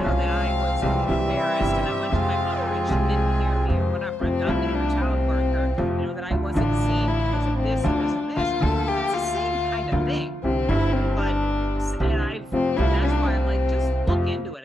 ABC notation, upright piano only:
X:1
M:4/4
L:1/8
Q:1/4=116
K:Fm
V:1 name="Upright piano" clef=bass
[C,,F,A,F]3 [C,,C,F,A,F] [C,,C,=E,G,=E] z [G,,,G,,C,E,G,E] z | [F,,C,F,A,F]3 [C,,C,F,A,F]3 [F,,C,F,A,F] z | [K:F] [F,,C,F,A,F] [C,,C,F,A,F]4- [C,,C,F,A,F] [F,,C,F,A,F] z | [D,,D,F,A,F] [A,,,A,,D,F,A,F]4- [A,,,A,,D,F,A,F] [D,,D,F,A,F] z |
[D,,D,F,B,F] [D,,D,F,B,F]4- [D,,D,F,B,F] [D,,D,F,B,F] z | [C,,C,D,G,CE] [G,,,G,,D,G,CE]4- [G,,,G,,D,G,CE] [C,,C,D,G,CE] z | [F,,C,F,A,F] [C,,C,F,A,F]4- [C,,C,F,A,F] [F,,C,F,A,F] z |]